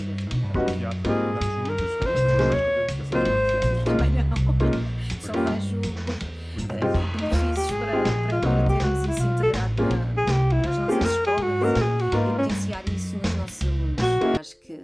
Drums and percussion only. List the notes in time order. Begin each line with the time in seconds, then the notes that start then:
0.18 ride
0.31 ride
0.55 kick
0.68 hi-hat pedal, ride
0.91 ride
1.04 ride
1.41 hi-hat pedal, ride
1.65 ride
1.78 ride
2.01 kick, ride
2.15 hi-hat pedal
2.27 snare
2.38 snare, ride
2.51 ride
2.88 hi-hat pedal, ride
3.12 ride
3.25 ride
3.49 ride
3.62 hi-hat pedal, ride
3.86 ride
3.99 ride
4.36 hi-hat pedal, ride
4.60 ride
4.73 ride
5.10 hi-hat pedal, ride
5.34 ride
5.47 ride
5.83 hi-hat pedal, ride
5.96 snare
6.07 snare, ride
6.21 ride
6.58 hi-hat pedal
6.69 mid tom
6.82 mid tom
6.95 kick, crash
7.18 ride
7.31 snare, hi-hat pedal
7.55 ride
7.69 ride
8.05 snare, hi-hat pedal, ride
8.30 ride
8.42 ride
8.66 kick
8.80 snare, hi-hat pedal, ride
9.04 ride
9.17 ride
9.53 snare, hi-hat pedal, ride
9.77 ride
9.91 ride
10.27 snare, hi-hat pedal, ride
10.50 ride
10.64 ride
11.01 snare, hi-hat pedal, ride
11.25 ride
11.38 ride
11.75 snare, hi-hat pedal, ride
11.99 ride
12.12 ride
12.49 snare, hi-hat pedal, ride
12.73 ride
12.86 ride
13.24 snare, hi-hat pedal, ride
13.48 ride
13.60 ride
13.97 snare, hi-hat pedal, ride
14.21 ride
14.34 ride